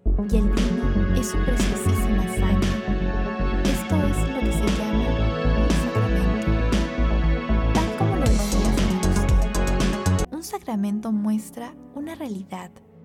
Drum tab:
CC |----------------|----------------|----------------|----------------|
HH |----------------|----------------|----------------|----------------|
SD |----o-------o---|----o-------o---|----o-------o---|----o-------o---|
BD |----------------|----------------|----------------|----------------|

CC |x---------------|
HH |xxxxxxxxxxxxxxxx|
SD |----o-------o---|
BD |o-------o-------|